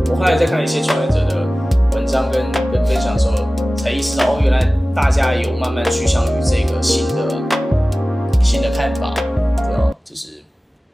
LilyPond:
<<
  \new Staff \with { instrumentName = "Felt piano" } { \time 4/4 \key bes \dorian \tempo 4 = 145 r8 bes'4. des''8 ees''4. | r8 des''4. c''8 ees''8 f''8 des''8 | r8 c''4. ees''4 r4 | r8 c''4. bes'8 des''8 ees''8 c''8 |
r8 bes'4. des''8 ees''4. | r8 des''4. c''8 ees''8 f''8 des''8 | }
  \new Staff \with { instrumentName = "Analog synth pad" } { \time 4/4 \key bes \dorian << { <ees c' des' f' g'>1 | aes1~ | aes1 | <ees c' f' g'>1~ |
<ees c' f' g'>1 | <aes des'>1 | } \\ { bes1~ | bes1~ | bes1 | bes1~ |
bes1~ | bes1 | } >> }
  \new Staff \with { instrumentName = "808-style bass" } { \clef bass \time 4/4 \key bes \dorian ees,4 ees4. g,4. | bes,,4~ bes,,16 des,4~ des,16 bes,,4 des,8~ | des,2~ des,8 bes,,8 f,4 | ees,2~ ees,8 ees,8 des,16 ees,16 ees,8~ |
ees,4 ees4. g,4. | bes,,4~ bes,,16 des,4~ des,16 bes,,4 des,8 | }
  \new DrumStaff \with { instrumentName = "Drums" } \drummode { \time 4/4 hh8 hh8 hh8 hh8 <hc hh>8 bd8 hh4 | <hh bd>8 hh8 hh8 hh8 <hc hh>8 bd8 hh8 bd8 | hh8 hh8 \tuplet 3/2 { hh16 r16 r16 <hh hho>16 hh16 hh16 } <hc hh>8 bd8 <hh bd>4 | <hh bd>8 hh8 hh8 hh8 <hc hh>8 bd8 hh8 bd8 |
hh8 hh8 hh8 hh8 <hc hh>8 bd8 hh4 | <hh bd>8 hh8 hh8 hh8 <hc hh>8 bd8 hh8 bd8 | }
>>